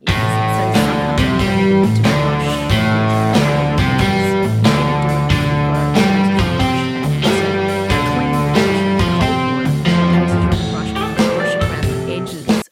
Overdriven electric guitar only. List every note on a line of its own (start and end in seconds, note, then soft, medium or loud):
0.09 0.73 A2 loud
0.75 1.17 D3 loud
1.19 1.39 C3 medium
1.40 1.82 G3 medium
1.83 2.00 A2 medium
2.05 2.69 D3 loud
2.71 3.35 A2 loud
3.35 3.78 D3 loud
3.80 4.00 C3 medium
4.01 4.43 G3 medium
4.45 4.61 A2 medium
4.65 5.29 D3 loud
5.30 5.95 D3 loud
5.95 6.38 G3 loud
6.38 6.60 F3 medium
6.59 7.02 C4 loud
7.03 7.21 D3 medium
7.24 7.89 G3 loud
7.90 8.55 D3 loud
8.55 8.98 G3 loud
8.99 9.20 F3 medium
9.22 9.64 C4 medium
9.65 9.83 D3 medium
9.86 10.51 F3 loud